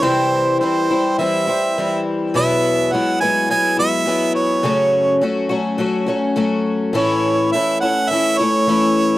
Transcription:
<<
  \new Staff \with { instrumentName = "Harmonica" } { \time 4/4 \key a \major \tempo 4 = 104 c''4 c''4 e''4. r8 | e''4 fis''8 gis''8 gis''8 e''4 cis''8~ | cis''4 r2. | cis''4 e''8 fis''8 e''8 cis''4. | }
  \new Staff \with { instrumentName = "Twelve-string acoustic guitar" } { \time 4/4 \key a \major <c e g c' e'>4 <e g c' e'>8 <g c' e'>8 <e g c' e'>8 <g c' e'>8 <e g c' e'>4 | <e, b, fis gis b e'>4 <fis gis b e'>8 <fis gis b e'>8 <fis gis b e'>8 <fis gis b e'>8 <fis gis b e'>4 | <fis, cis fis a cis' fis'>4 <fis a cis' fis'>8 <fis a cis' fis'>8 <fis a cis' fis'>8 <fis a cis' fis'>8 <fis a cis' fis'>4 | <a, e a cis' e'>4 <e a cis' e'>8 <a cis' e'>8 <e a cis' e'>8 <a cis' e'>8 <e a cis' e'>4 | }
>>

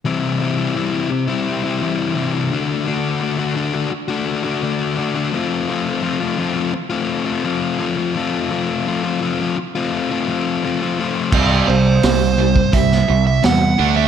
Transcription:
<<
  \new Staff \with { instrumentName = "Lead electric guitar" } { \time 4/4 \key c \lydian \tempo 4 = 85 r1 | r1 | r1 | r1 |
r8 c''4. e''8. e''16 fis''8. e''16 | }
  \new Staff \with { instrumentName = "Distorted electric guitar" } { \time 4/4 \key c \lydian <c e g c' e'>8 <e g c' e'>16 <g c' e'>16 <c e g c' e'>16 <g c' e'>8 <g c' e'>8 <g c' e'>16 <e g c' e'>8 <c e g c' e'>16 <g c' e'>16 <d a d' fis'>8 | <d a d' fis'>8 <d a d' fis'>16 <a d' fis'>16 <d a d' fis'>16 <a d' fis'>8 <a d' fis'>8 <a d' fis'>16 <d a d' fis'>8 <d a d' fis'>16 <a d' fis'>16 <f a c' f'>8 | <f a c' f'>8 <f a c' f'>16 <a c' f'>16 <f a c' f'>16 <a c' f'>8 <a c' f'>8 <a c' f'>16 <f a c' f'>8 <f a c' f'>16 <a c' f'>16 <f a c' f'>8 | <f a c' f'>8 <f a c' f'>16 <a c' f'>16 <f a c' f'>16 <a c' f'>8 <a c' f'>8 <a c' f'>16 <f a c' f'>8 <f a c' f'>16 <a c' f'>16 <f a c' f'>8 |
<c g c'>8 <c g>8 <c g>8 <c g>8 <c g>8 <c g>8 <c g>8 <d a d'>8 | }
  \new Staff \with { instrumentName = "Overdriven electric guitar" } { \clef bass \time 4/4 \key c \lydian r1 | r1 | r1 | r1 |
<c g c'>8 <c g>8 <c g>8 <c g>8 <c g>8 <c g>8 <c g>8 <d a d'>8 | }
  \new Staff \with { instrumentName = "Picked electric bass" } { \clef bass \time 4/4 \key c \lydian r1 | r1 | r1 | r1 |
c,8 c,8 c,4 c,8 c,8 e,8 d,8 | }
  \new DrumStaff \with { instrumentName = "Drums" } \drummode { \time 4/4 r4 r4 r4 r4 | r4 r4 r4 r4 | r4 r4 r4 r4 | r4 r4 r4 r4 |
<cymc bd>4 <hho sn>8. bd16 <hho bd>16 sn8. <hho sn>4 | }
>>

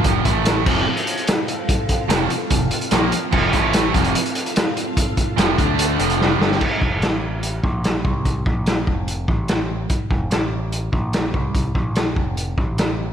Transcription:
<<
  \new Staff \with { instrumentName = "String machine" } { \time 4/4 \key f \major \tempo 4 = 146 r8 <e' a' e''>8~ \tuplet 3/2 { <e' a' e''>8. <des' ges' bes' ges''>8 <c' f' a' f''>16~ } <c' f' a' f''>2~ | <c' f' a' f''>1~ | <c' f' a' f''>8 <e' a' e''>4 <c' f' a' f''>2~ <c' f' a' f''>8~ | <c' f' a' f''>4. <d' a' d''>4 <c' f' a' f''>4. |
r1 | r1 | r1 | r1 | }
  \new Staff \with { instrumentName = "Overdriven electric guitar" } { \clef bass \time 4/4 \key f \major <f, c f>8 <a, e a>4 <f, c f>8 r2 | r4 <f, c f>8 r8 <f, c>8 r8 <bes, f bes>8 r8 | <f, c f>8 <a, e a>4 <f, c f>8 r2 | r4 <f, c f>8 <d a d'>4 <f, c f>4 <g, d g>8 |
r1 | r1 | r1 | r1 | }
  \new Staff \with { instrumentName = "Overdriven electric guitar" } { \clef bass \time 4/4 \key f \major <f, c f>8 <a, e a>4 <f, c f>8 r2 | r4 <f, c f>8 r8 <f, c>8 r8 <bes, f bes>8 r8 | <f, c f>8 <a, e a>4 <f, c f>8 r2 | r4 <f, c f>8 <d a d'>4 <f, c f>4 <g, d g>8 |
r1 | r1 | r1 | r1 | }
  \new Staff \with { instrumentName = "Picked electric bass" } { \clef bass \time 4/4 \key f \major f,,8 a,,4 f,,8 r2 | r4 f,,8 r8 f,,8 r8 bes,,8 r8 | f,,8 a,,4 f,,8 r2 | r4 f,,8 d,4 f,,4 g,,8 |
r8 f,,8 a,,4. bes,,4 c,8~ | c,8 bes,,4 f,,4 a,,4. | r8 f,,8 a,,4. bes,,4 c,8~ | c,8 bes,,4 f,,4 a,,4. | }
  \new DrumStaff \with { instrumentName = "Drums" } \drummode { \time 4/4 <hh bd>8 <hh bd>8 <hh sn>8 <cymc bd>16 sn16 r16 hh16 hh16 hh16 <hh sn>8 hh8 | <hh bd>8 <hh bd>8 <hh sn>8 hh8 <hh bd>8 hh16 hh16 <hh sn>8 hh8 | <cymc bd>8 <hh bd>8 <hh sn>8 <hh bd>16 hh16 hh16 hh16 hh16 hh16 <hh sn>16 sn16 hh8 | <hh bd>8 <hh bd>8 <hh sn>8 <hh bd>8 hh8 hh16 hh16 sn8 sn16 sn16 |
<cymc bd>8 bd8 <hh sn>4 hh8 bd8 <hh sn>8 bd8 | <hh bd>8 bd8 <hh sn>8 bd8 hh8 bd8 <hh sn>4 | <hh bd>8 bd8 <hh sn>4 hh8 bd8 <hh sn>8 bd8 | <hh bd>8 bd8 <hh sn>8 bd8 hh8 bd8 <hh sn>4 | }
>>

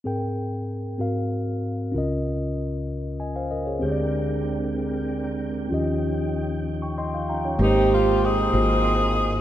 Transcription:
<<
  \new Staff \with { instrumentName = "Tine electric piano" } { \time 6/8 \key aes \major \tempo 4. = 64 << { r2. | r2 <ees'' aes''>16 <c'' f''>16 <bes' ees''>16 <aes' des''>16~ | <aes' des''>16 r2 r8. | r4. r16 <g'' des'''>16 <ees'' g'' c'''>16 f''16 <f'' g'' bes''>16 <des'' g''>16~ |
<des'' g''>16 r2 r8. | } \\ { <c' aes' bes' g''>4. <c' ges' bes' f''>4. | <des' f' bes' ees''>2. | <c' g' aes' des'' d''>2. | <des' f' g' ees''>2. |
<aes bes g' ces'' c''>4 r8 <bes f' ges' c''>4 r8 | } >> }
  \new Staff \with { instrumentName = "Tine electric piano" } { \clef bass \time 6/8 \key aes \major aes,4. aes,4. | <des, des>2. | <d, d>2. | <ees, ees>2. |
aes,4. aes,4. | }
  \new Staff \with { instrumentName = "Tonewheel organ" } { \time 6/8 \key aes \major << { r2. | r2. | <d aes c' bes'>2. | f2. |
<bes' c'''>2. | } \\ { r2. | r2. | <d' g''>2. | <des' ees'>2. |
<ees'' g''>4. <ees'' f''>4. | } >> }
  \new Staff \with { instrumentName = "Saxophone section" } { \time 6/8 \key aes \major << { r2. | r2. | r2. | r2. |
ees'8 f'8 aes'2 | } \\ { r2. | r2. | r2. | r2. |
<c' g'>4 <c' ees'>2 | } >> }
  \new Staff \with { instrumentName = "Fretless electric bass" } { \clef bass \time 6/8 \key aes \major r2. | r2. | r2. | r2. |
aes,,4. aes,,4. | }
>>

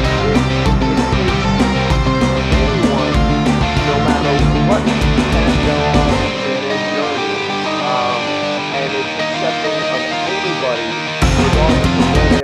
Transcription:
<<
  \new Staff \with { instrumentName = "Lead electric guitar" } { \time 4/4 \key g \minor \tempo 4 = 193 <ees' ees''>8 <f' f''>8 <g' g''>4 <a' a''>8 <a' a''>4 r8 | <g' g''>8 <a' a''>8 <bes' bes''>4 <c'' c'''>8 <c'' c'''>4 r8 | <c' c''>8 <d' d''>4. <f' f''>4 <g' g''>8 <f' f''>8~ | <f' f''>2. r4 |
r2. <d' d''>8 <c' c''>8~ | <c' c''>4 r8 <ees' ees''>4 <f' f''>8 <g' g''>4 | <g' g''>8 <ees' ees''>8 <d' d''>4 <d' d''>4. r8 | r4. <ees' ees''>8 <f' f''>4 <ees' ees''>8 <ees' ees''>8 |
<ees' ees''>8 <f' f''>8 <g' g''>4 r2 | r4. <ees' ees''>8 <f' f''>4 <ees' ees''>4 | }
  \new Staff \with { instrumentName = "Distorted electric guitar" } { \clef bass \time 4/4 \key g \minor <c g c'>8 <c g>8 <c g>8 <c g c'>8 <c g>8 <c g>8 <c g>8 <c g c'>8 | <c g c'>8 <c g>8 <c g>8 <c g c'>8 <c g>8 <c g>8 <c g>8 <c g c'>8 | <d a d'>8 <d a>8 <d a>8 <d a d'>8 <d a>8 <d a>8 <d a>8 <d a d'>8 | <d a d'>8 <d a>8 <d a>8 <d a d'>8 <d a>8 <d a>8 <d a>8 <d a d'>8 |
<d a d'>8 <d a d'>8 <d a d'>8 <d a d'>8 <d a d'>8 <d a d'>8 <d a d'>8 <d a d'>8 | <g, d g>8 <g, d g>8 <g, d g>8 <g, d g>8 <g, d g>8 <g, d g>8 <g, d g>8 <g, d g>8 | <g, d g>8 <g, d g>8 <g, d g>8 <g, d g>8 <g, d g>8 <g, d g>8 <g, d g>8 <g, d g>8 | <ees bes ees'>8 <ees bes ees'>8 <ees bes ees'>8 <ees bes ees'>8 <ees bes ees'>8 <ees bes ees'>8 <ees bes ees'>8 <ees bes ees'>8 |
<ees bes ees'>8 <ees bes ees'>8 <ees bes ees'>8 <ees bes ees'>8 <ees bes ees'>8 <ees bes ees'>8 <ees bes ees'>8 <ees bes ees'>8 | <f, c f>8 <f, c f>8 <f, c f>8 <f, c f>8 <f, c f>8 <f, c f>8 <f, c f>8 <f, c f>8 | }
  \new Staff \with { instrumentName = "Distorted electric guitar" } { \clef bass \time 4/4 \key g \minor <c g c'>8 <c g>8 <c g>8 <c g c'>8 <c g>8 <c g>8 <c g>8 <c g c'>8 | <c g c'>8 <c g>8 <c g>8 <c g c'>8 <c g>8 <c g>8 <c g>8 <c g c'>8 | <d a d'>8 <d a>8 <d a>8 <d a d'>8 <d a>8 <d a>8 <d a>8 <d a d'>8 | <d a d'>8 <d a>8 <d a>8 <d a d'>8 <d a>8 <d a>8 <d a>8 <d a d'>8 |
<d a d'>8 <d a d'>8 <d a d'>8 <d a d'>8 <d a d'>8 <d a d'>8 <d a d'>8 <d a d'>8 | r1 | r1 | r1 |
r1 | <f, c f>8 <f, c f>8 <f, c f>8 <f, c f>8 <f, c f>8 <f, c f>8 <f, c f>8 <f, c f>8 | }
  \new Staff \with { instrumentName = "Overdriven electric guitar" } { \clef bass \time 4/4 \key g \minor <c g c'>4 <c g c'>2~ <c g c'>8 <c g c'>8~ | <c g c'>4 <c g c'>2~ <c g c'>8 r8 | <d a d'>4. <d a d'>2~ <d a d'>8 | <d a d'>4. <d a d'>2~ <d a d'>8 |
<d a d'>8 <d a d'>8 <d a d'>8 <d a d'>8 <d a d'>8 <d a d'>8 <d a d'>8 <d a d'>8 | r1 | r1 | r1 |
r1 | <f, c f>8 <f, c f>8 <f, c f>8 <f, c f>8 <f, c f>8 <f, c f>8 <f, c f>8 <f, c f>8 | }
  \new Staff \with { instrumentName = "Picked electric bass" } { \clef bass \time 4/4 \key g \minor c,8 g,,8 c,8 c,8 c,8 c8 c,8 c,8 | c,8 g,,8 c,8 c,8 c,8 c8 c,8 c,8 | d,8 a,,8 d,8 d,8 d,8 d8 d,8 d,8 | d,8 a,,8 d,8 d,8 d,8 d8 d,8 d,8 |
d,8 d,8 d,8 d,8 d,8 d,8 d,8 fis,,8 | r1 | r1 | r1 |
r1 | f,,8 f,,8 f,,8 f,,8 f,8 f,,8 f,,8 ees,8 | }
  \new DrumStaff \with { instrumentName = "Drums" } \drummode { \time 4/4 cymc4 <cymc sn>4 <cymc bd>4 <cymc sn>8 bd8 | <cymc bd>4 <cymc sn>4 <cymc bd>4 <cymc sn>4 | <cymc bd>4 <cymc sn>4 <cymc bd>4 <cymc sn>8 bd8 | <cymc bd>4 <cymc sn>4 <bd sn>4 sn8 sn8 |
<bd cymr>8 sn8 <bd cymr>8 sn16 bd16 <bd sn>4 <bd sn>8 sn8 | r4 r4 r4 r4 | r4 r4 r4 r4 | r4 r4 r4 r4 |
r4 r4 r4 r4 | <cymc bd>8 sn8 <bd cymr>8 sn16 bd16 <bd cymr>8 sn8 <bd cymr>8 sn8 | }
>>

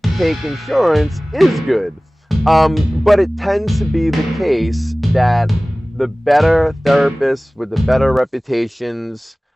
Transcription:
<<
  \new Staff \with { instrumentName = "Fingered electric bass" } { \clef bass \time 6/8 \key bes \mixolydian \tempo 4. = 44 bes,,4 d,4. d,8 | ees,4 d,4 ees,8 a,,8 | bes,,4 d,4. d,8 | }
  \new DrumStaff \with { instrumentName = "Drums" } \drummode { \time 6/8 <cymc hh bd>4 <hh bd>8 <hh sn>4 <hh bd>8 | <hh bd>4 <hh bd>8 <hh sn>4 <hh bd>8 | <hh bd>4 <hh bd>8 <hh sn>4 <hh bd>8 | }
>>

